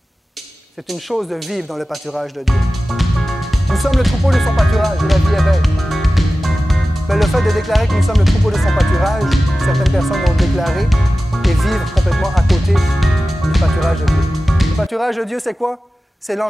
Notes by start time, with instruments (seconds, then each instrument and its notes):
0.37 closed hi-hat
0.89 closed hi-hat
1.42 closed hi-hat
1.95 closed hi-hat
2.48 fingered electric bass A#1, clean electric guitar F4 G#4 C#5, kick, closed hi-hat
2.62 muted clean electric guitar stroke, closed hi-hat
2.74 muted clean electric guitar stroke, closed hi-hat
2.89 fingered electric bass A#2, clean electric guitar F4 G#4 C#5, closed hi-hat
3.00 fingered electric bass A#1, kick, snare, clap
3.14 clean electric guitar F4 G#4 C#5, closed hi-hat
3.27 clean electric guitar F4 G#4 C#5, closed hi-hat
3.41 muted clean electric guitar stroke, snare, closed hi-hat
3.53 muted clean electric guitar stroke, kick, closed hi-hat
3.67 fingered electric bass C#2, clean electric guitar F4 G#4 C#5, closed hi-hat
3.80 muted clean electric guitar stroke, closed hi-hat
3.93 fingered electric bass C#2, muted clean electric guitar stroke, kick, closed hi-hat
4.05 fingered electric bass F2, muted clean electric guitar stroke, kick, snare, clap
4.19 muted clean electric guitar stroke, closed hi-hat
4.32 fingered electric bass C#2, clean electric guitar F4 G#4 C#5, closed hi-hat
4.46 clean electric guitar F4 G#4 C#5, closed hi-hat
4.59 fingered electric bass D#2, clean electric guitar F4 G4 D#5, kick, closed hi-hat
4.73 closed hi-hat
4.84 muted clean electric guitar stroke, closed hi-hat
4.99 fingered electric bass D#3, clean electric guitar F4 G4 C#5, closed hi-hat
5.10 fingered electric bass D#2, muted clean electric guitar stroke, kick, snare, clap
5.25 clean electric guitar F4 G4 C#5, closed hi-hat
5.38 fingered electric bass D#2, clean electric guitar F4 G4 D#5, closed hi-hat
5.51 muted clean electric guitar stroke, snare, closed hi-hat
5.64 fingered electric bass D#3, muted clean electric guitar stroke, kick, closed hi-hat
5.77 clean electric guitar F4 G4 D#5, closed hi-hat
5.90 clean electric guitar F4 G4 C#5, closed hi-hat
6.04 fingered electric bass D#2, muted clean electric guitar stroke, kick, closed hi-hat
6.17 fingered electric bass D#3, kick, snare, clap
6.31 muted clean electric guitar stroke, closed hi-hat
6.43 fingered electric bass D#2, clean electric guitar D#4 F#4 C5, closed hi-hat
6.56 fingered electric bass C#2, muted clean electric guitar stroke, closed hi-hat
6.69 fingered electric bass D#2, clean electric guitar D#4 F#4 C5, kick, closed hi-hat
6.84 muted clean electric guitar stroke, closed hi-hat
6.96 muted clean electric guitar stroke, closed hi-hat
7.10 fingered electric bass D#3, clean electric guitar D#4 F#4 C5, closed hi-hat
7.23 fingered electric bass F2, kick, snare, clap
7.36 clean electric guitar D#4 F#4 C5, closed hi-hat
7.49 clean electric guitar D#4 F#4 C5, closed hi-hat
7.62 muted clean electric guitar stroke, snare, closed hi-hat
7.75 muted clean electric guitar stroke, kick, closed hi-hat
7.89 fingered electric bass F#2, clean electric guitar D#4 F#4 C5, closed hi-hat
8.01 muted clean electric guitar stroke, closed hi-hat
8.14 fingered electric bass F#2, muted clean electric guitar stroke, kick, closed hi-hat
8.27 fingered electric bass G#2, muted clean electric guitar stroke, kick, snare, clap
8.41 muted clean electric guitar stroke, closed hi-hat
8.54 fingered electric bass C#2, clean electric guitar D#4 F4 C5, closed hi-hat
8.68 clean electric guitar D#4 F4 C5, closed hi-hat
8.80 fingered electric bass C#2, clean electric guitar D#4 F4 C#5, kick, closed hi-hat
8.94 closed hi-hat
9.06 muted clean electric guitar stroke, closed hi-hat
9.21 fingered electric bass C#3, clean electric guitar D#4 F4 C5, closed hi-hat
9.32 fingered electric bass C#2, kick, snare, clap
9.46 clean electric guitar D#4 F4 C5, closed hi-hat
9.59 fingered electric bass C3, clean electric guitar D#4 F4 C#5, closed hi-hat
9.73 muted clean electric guitar stroke, snare, closed hi-hat
9.86 fingered electric bass C#3, muted clean electric guitar stroke, kick, closed hi-hat
10.01 clean electric guitar D#4 F4 C#5, closed hi-hat
10.13 clean electric guitar D#4 F4 C5, closed hi-hat
10.27 fingered electric bass C#2, muted clean electric guitar stroke, kick, closed hi-hat
10.39 fingered electric bass C#3, kick, snare, clap
10.53 muted clean electric guitar stroke, closed hi-hat
10.66 fingered electric bass C#2, clean electric guitar D#4 F4 C5, closed hi-hat
10.80 fingered electric bass G#1, muted clean electric guitar stroke, closed hi-hat
10.92 fingered electric bass A#1, clean electric guitar F4 G#4 C#5, kick, closed hi-hat
11.05 muted clean electric guitar stroke, closed hi-hat
11.18 muted clean electric guitar stroke, closed hi-hat
11.32 fingered electric bass A#2, clean electric guitar F4 G#4 C#5, closed hi-hat
11.45 fingered electric bass A#1, kick, snare, clap
11.58 clean electric guitar F4 G#4 C#5, closed hi-hat
11.71 clean electric guitar F4 G#4 C#5, closed hi-hat
11.85 muted clean electric guitar stroke, snare, closed hi-hat
11.97 muted clean electric guitar stroke, kick, closed hi-hat
12.11 fingered electric bass C#2, clean electric guitar F4 G#4 C#5, closed hi-hat
12.23 muted clean electric guitar stroke, closed hi-hat
12.36 fingered electric bass C#2, muted clean electric guitar stroke, kick, closed hi-hat
12.49 fingered electric bass F2, muted clean electric guitar stroke, kick, snare, clap
12.63 muted clean electric guitar stroke, closed hi-hat
12.74 fingered electric bass C#2, clean electric guitar F4 G#4 C#5, open hi-hat
12.89 clean electric guitar F4 G#4 C#5, closed hi-hat
13.02 fingered electric bass D#2, clean electric guitar F4 G4 D#5, kick, closed hi-hat
13.17 closed hi-hat
13.28 muted clean electric guitar stroke, closed hi-hat
13.42 fingered electric bass D#3, clean electric guitar F4 G4 C#5, closed hi-hat
13.54 fingered electric bass D#2, muted clean electric guitar stroke, kick, snare, clap
13.67 clean electric guitar F4 G4 C#5, closed hi-hat
13.80 fingered electric bass D#2, clean electric guitar F4 G4 D#5, closed hi-hat
13.94 muted clean electric guitar stroke, closed hi-hat
14.07 fingered electric bass D#3, clean electric guitar F4 G4 C#5, kick, closed hi-hat
14.21 muted clean electric guitar stroke, closed hi-hat
14.33 muted clean electric guitar stroke, closed hi-hat
14.48 fingered electric bass D#2, clean electric guitar F4 G4 C#5, kick, closed hi-hat
14.61 fingered electric bass D#3, kick, snare, clap
14.74 muted clean electric guitar stroke, closed hi-hat